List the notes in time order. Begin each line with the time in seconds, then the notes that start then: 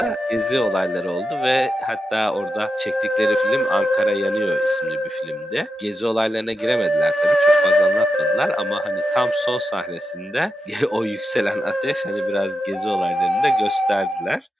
0.07 D5
1.20 F5
1.45 G5
2.31 C5
4.21 C5
6.59 D5
8.14 C5
8.68 D5
10.83 B4
10.94 C5
12.74 G5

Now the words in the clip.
gezi olayları oldu ve hatta orada çektikleri film Ankara Yanıyor isimli bir filmdi. Gezi olaylarına giremediler tabii çok fazla anlatmadılar ama hani tam son sahnesinde o yükselen ateş hani biraz gezi olaylarını da gösterdiler.